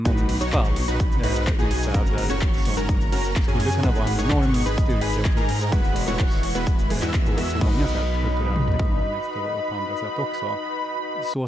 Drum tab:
CC |----------------|----------------|----------------|----------------|
RD |--x---x---x---x-|--x---x---x---x-|--x---x---x---x-|--x---x---x---x-|
HH |xxoxxxo-xxoxxxox|xxo-xxoxxxoxxxox|xxoxxxoxxxo-xxox|xxoxxxo-xxoxxxo-|
SH |xx-xxx-xxx-xxx-x|xx-xxx-xxx-xxx-x|xx-xxx-xxx-xxx-x|xx-xxx-xxx-xxx-x|
CP |----x-------x---|----x-------x---|----x-------x---|----x------xx---|
T2 |----------------|----------------|----------------|----------------|
FT |----------------|----------------|----------------|----------------|
BD |o---o---o---o---|o---o---o---o---|o---o---o---o---|o---o---o---o---|

CC |x---------------|----------------|
RD |----------------|----------------|
HH |----------------|----------------|
SH |----------------|----------------|
CP |----------------|----------------|
T2 |--------o-------|----------------|
FT |---------o------|----------------|
BD |o---------o-----|----------------|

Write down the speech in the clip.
mångfald eh, i städer som skulle kunna vara en enorm styrka och tillgång för oss eh, på, på många sätt, kulturellt, ekonomiskt och, och, på andra sätt också. Så